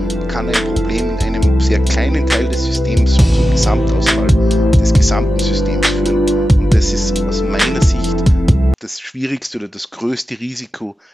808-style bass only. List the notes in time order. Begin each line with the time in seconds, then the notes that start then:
Already playing: F1
0.76 F1
1.20 F1
1.42 C2
2.97 C2
3.19 A1
4.29 A1
4.73 A1
4.95 G1
6.50 G1
6.72 F1
7.82 F1
8.26 F1
8.48 C2